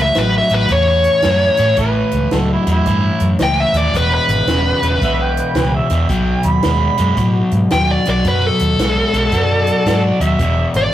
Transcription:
Already playing: A2 E3
0.02 E5
0.15 A1 A2 F#3 B4, snare, closed hi-hat
0.38 E5
0.49 A1 A2 F#3, closed hi-hat
0.54 B4
0.68 E2 A2 E3 C#5, kick, closed hi-hat
1.04 closed hi-hat
1.22 F#2 A2 E3, kick, snare, closed hi-hat
1.57 A2 E3, closed hi-hat
1.77 A1 A2 E3 B4, kick, closed hi-hat
2.11 C#2, closed hi-hat
2.31 C#2 A2 F#3 A4, snare, closed hi-hat
2.53 E4
2.67 E2 A2 F#3, closed hi-hat
2.71 E4
2.86 G2 A2 E3, kick, closed hi-hat
3.20 F#2, closed hi-hat
3.39 C#2 A2 E3, snare, closed hi-hat
3.43 G5
3.60 E5
3.73 D#2 A2 E3 D5, snare, closed hi-hat
3.94 E1 E2 B2 B4, kick, closed hi-hat
4.14 B4
4.28 G#1, closed hi-hat
4.47 E1 E2 C#3, snare, closed hi-hat
4.82 E1 E2 C#3, closed hi-hat
5.02 B1 E2 B2 E5, kick, closed hi-hat
5.22 G5
5.37 closed hi-hat
5.55 C#2 E2 B2, kick, snare, closed hi-hat
5.77 E5
5.90 E2 B2, snare, closed hi-hat
6.09 B1 B2 F#3 G5, kick, closed hi-hat
6.43 D#2 B5, closed hi-hat
6.63 D#2 B2 G#3, snare, closed hi-hat
6.98 F#2 B2 G#3, closed hi-hat
7.17 A2 B2 F#3, kick, closed hi-hat
7.51 G#2, closed hi-hat
7.70 D#2 B2 F#3 G5, snare, closed hi-hat
7.91 D5
8.05 B1 B2 F#3, snare, closed hi-hat
8.10 D5
8.24 F#2 B2 F#3 B4, kick, closed hi-hat
8.46 A4
8.59 D#2, closed hi-hat
8.78 B1 B2 G#3, snare, closed hi-hat
9.13 B1 B2 G#3, closed hi-hat
9.32 F#2 B2 F#3, kick, closed hi-hat
9.36 A4 B4 D5
9.67 closed hi-hat
9.86 G#2 B2 F#3, kick, snare, closed hi-hat
10.20 D#2 B2 F#3 E5, closed hi-hat
10.39 E1 E2 B2, kick, closed hi-hat
10.74 G#1 D5, closed hi-hat

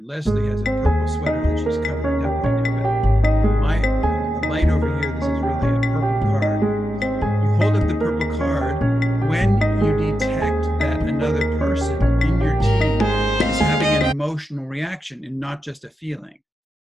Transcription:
0.25 G#1 G#3 G#4
0.66 C4 C5, claves
0.85 D#2 G#4 G#5
1.26 D#4 D#5, claves
1.44 D#2
1.66 A#3 A#4
1.85 claves
2.04 C#4 C#5
2.25 G4 G5
2.44 A#1 C#4 C#5
2.65 claves
2.84 G4 G5
3.03 G#1
3.23 D#4 D#5, claves
3.44 G#3 G#4
3.83 C4 C5, claves
4.03 D#2 G#4 G#5
4.43 D#4 D#5, claves
4.62 D#2
4.82 A#3 A#4
5.03 claves
5.22 C#4 C#5
5.43 G4 G5
5.62 A#1 C#4 C#5
5.83 claves
6.02 G4 G5
6.21 G#1
6.42 D#4 D#5, claves
6.62 G#3 G#4
7.02 C4 C5, claves
7.21 G#2 G#4 G#5
7.61 D#4 D#5, claves
7.81 D#2
8.01 A#3 A#4
8.21 claves
8.41 C#4 C#5
8.61 G4 G5
8.81 A#1 C#4 C#5
9.02 claves
9.21 G4 G5
9.41 G#1
9.61 D#4 D#5, claves
9.81 G#3 G#4
10.20 C4 C5, claves
10.41 D#2 G#4 G#5
10.80 D#4 D#5, claves
11.00 D#2
11.22 A#3 A#4
11.41 claves
11.61 C#4 C#5
11.81 G4 G5
12.00 A#1 C#4 C#5
12.21 claves
12.41 G4 G5
12.60 G#1 A#4
12.81 D#4 D#5, claves
13.00 G#3 G#4 C5 G#5, high bongo, high conga
13.21 high conga
13.40 C4 C5 D#5 F5, high bongo, high conga, claves
13.60 D#2 G#3 G#4 G#5, high bongo, high conga
13.80 D#5, high bongo, high conga
14.01 C4 C5 D#5 G5, high bongo, high conga, claves

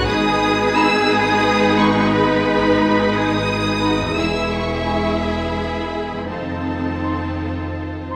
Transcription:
Already playing: G#2 D#4
0.00 G#4 B4
0.07 G#1 G#3 B3 D#4 G#4 B4 D#6
0.75 D#4 B5 E6
1.10 D#6
1.77 D#4 B5 C#6
2.11 B4 B5
2.80 D#4 B5
3.14 G#4 D#6
3.49 G#4
3.82 D#4 F#4 B5
4.00 E2
4.04 E4
4.09 G#4
4.13 G#4 B4 E5
4.17 E1 G#3 B3 E4 E6
4.53 C#6
4.86 E4 G#5
5.21 G#4 B5
5.94 E4 G#5
6.12 F2
6.16 C4
6.21 F4
6.25 D#5
6.29 F1 D#3 C4 D#4 F4 A4 C5 A5
7.02 D#4 C6
8.09 D#4 C6

